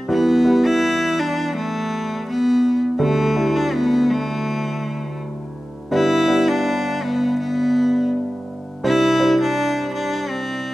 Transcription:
0.08 E2 E3 G3 B3 E4 B4
0.44 G3 B3 E4 B4
0.66 E4
1.20 D4
1.56 A3
2.29 B3
2.99 D2 D3 G3 A3 D4 A4
3.35 G3 A3 D4 E4
3.56 D4
3.73 B3
4.10 A3
5.91 G1 G2 G3 B3 D4 E4 B4
6.28 G3 B3 D4 B4
6.48 D4
7.04 B3
7.39 B3
8.84 C2 C3 G3 D4 E4 C5
9.19 G3 D4 E4 C5
9.41 D4
9.94 D4
10.30 C4

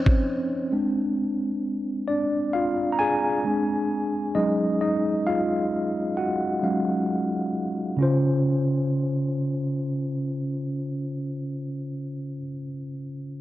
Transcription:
Already playing: C4 C#4 C5 C#5
0.06 kick
0.72 G#3 C4 D4
2.07 D4 D5
2.53 F4 F5
2.92 A#5
2.99 G#4 G#5
3.44 G#3 C4 D4
4.35 F#3 G#3 C#4 D#4 G#4 D#5
4.81 D#4 D#5
5.27 F4 F5
6.17 F#4 F#5
6.63 F#3 G#3 C#4 F5
7.97 C#3 C#4
8.01 F4 C5

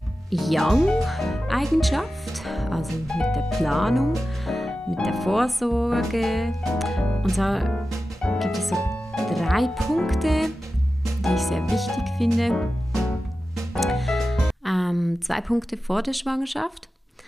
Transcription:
Already playing: D#5 A5
0.06 F#1, brush sweep, kick
0.38 F#3 A3 C#4 D#4, hi-hat pedal, mid tom
0.57 G#5, snare
0.62 D#5
0.69 E1, brush sweep, kick, crash
0.88 F#5
0.99 D#2, snare, hi-hat pedal
1.19 F#3 G#3 B3 D#4 D#5, snare
1.31 G#1, brush sweep, kick
1.42 C5
1.48 C#5
1.64 snare, hi-hat pedal
1.80 D#5, kick, ride
1.85 G4
1.94 D#2, brush sweep
2.27 snare, hi-hat pedal
2.44 G3 A#3 C#4 D#4, muted upright bass stroke
2.57 A#1, brush sweep, kick
2.89 snare, hi-hat pedal
3.06 D#2 G#5, snare
3.19 G#1 B4 F#5, brush sweep, kick
3.51 D#5, snare, hi-hat pedal
3.71 F#3 A#3 B3 D#4, snare
3.82 B1 F#4 B4, brush sweep, kick
4.15 C#5, snare, hi-hat pedal
4.34 snare
4.46 F#3 A3 C#4 D#4 F#4 D#5
4.67 F#5
4.97 G#2 E3 F#3 C4 D#4 C5 G#5
5.71 C#2, brush sweep, kick
5.92 E3 G#3 B3 D#4
6.03 snare, hi-hat pedal
6.22 B4 G#5, snare
6.34 E2, brush sweep, kick
6.63 E3 G#3 B3 D#4 B4 F#5, snare, hi-hat pedal
6.83 B4 G#5, snare
6.97 G#1 F#3 G#3 B3 D4, brush sweep, kick
7.28 snare, hi-hat pedal
7.48 B1
7.60 C#2 G#3 A3 B3 F4, brush sweep, kick
7.91 snare, hi-hat pedal
8.10 muted upright bass stroke, snare
8.21 F#2 G#3 A3 C#4 E4 F#5, brush sweep, kick
8.26 A4
8.40 E5
8.45 G#4
8.54 snare, hi-hat pedal
8.72 A5, snare
8.76 C#5
8.85 A2, brush sweep, kick
9.13 G#3 A3 C#4 G#5, snare, hi-hat pedal
9.18 F#4 C#5
9.36 snare
9.46 D#2 A4 F#5, brush sweep, kick
9.77 A2 C#5 A5, snare, hi-hat pedal
9.97 F#3 A3 C4 E4
10.10 D2, brush sweep, kick
10.30 kick
10.42 snare, hi-hat pedal
10.62 snare
10.73 C#2, brush sweep, kick
11.05 snare, hi-hat pedal
11.24 F#3 B3 D#4 E4 B4 G#5, snare
11.36 E2, brush sweep, kick
11.68 G2 B4 F#5, snare, hi-hat pedal
11.87 C#5 G#5, snare
11.99 F#2, brush sweep, kick
12.31 snare, hi-hat pedal
12.49 F#2 F#3 A3 C#4 D#4
12.62 B1, brush sweep, kick
12.94 F#3 A3 C#4 F#4, snare, hi-hat pedal
13.12 F2
13.25 E2, brush sweep, kick
13.56 snare, hi-hat pedal
13.75 F2 F#3 G#3 B3 C#4 B4 G#5, snare
13.88 B1 B4 F#5, brush sweep, kick
14.08 G#4 E5
14.20 snare, hi-hat pedal
14.38 D#4 C5, kick, crash

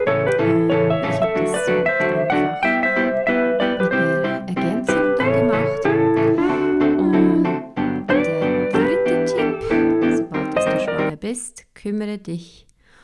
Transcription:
0.06 A2 C#3 E3 A3 C#4 A4 C#5
0.27 G4 B4
0.38 A2 C#3 E3 A3 C#4 E4 A4
0.70 A2 C#3 E3 A3 C#4 A4 C#5
0.90 C#5 E5
1.03 A2 C#3 E3 A3 C#4 A4
1.22 A4 E5
1.35 D3 F#3 A3 D4 F#4
1.54 B4 D5
1.67 D3 F#3 A3 D4 F#4
1.86 C5 E5
1.99 D3 F#3 A3 D4 F#4
2.30 D3 F#3 A3 D4 F#4 D5 F#5
2.63 G3 B3 E4 G4 E5 G5
2.83 C5 E5
2.96 G3 B3 E4 G4
3.27 G3 B3 E4 G4 B4 E5
3.60 G3 B3 E4 G4 B4 D5
3.80 G4 B4
3.91 C3 G3 C4 E4 G4 C5
4.23 C3 G3 C4 E4 G4
4.56 C3 G3 C4 E4 G4
4.88 C3 G3 C4 E4 G4 B4
5.20 A2 C#3 E3 A3 C#4 A4 C#5
5.52 A2 C#3 E3 A3 C#4 A4
5.84 A2 C#3 E3 A3 C#4 E4 A4
6.16 A2 C#3 E3 A3 C#4 A4
6.38 D4 F#4
6.49 D3 A3 C4 F#4 A4
6.80 D3 A3 C4 F#4 A4
7.10 D3 A3 C4 E4 F#4
7.14 A4
7.44 D3 A3 C4 F#4 A4
7.76 G2 D3 F#3 B3 D4 G4
8.08 G2 D3 F#3 B3 D4 G4 B4 D5
8.41 G2 D3 F#3 B3 D4 G4
8.73 G2 D3 F#3 B3 D4 G4 B4
9.05 E3 B3 D4 G4
9.37 E3 B3 D4 G4
9.44 A4
9.70 E3 B3 D4 E4 G4 A4
10.01 E3 B3 D4 G4
10.34 D#3 G3 C4 G4 A#4
10.56 C5 D#5
10.66 D#3 G3 C4 G4 A#4
10.88 A#4 D5
10.98 D#3 G3 C4 G4 A#4

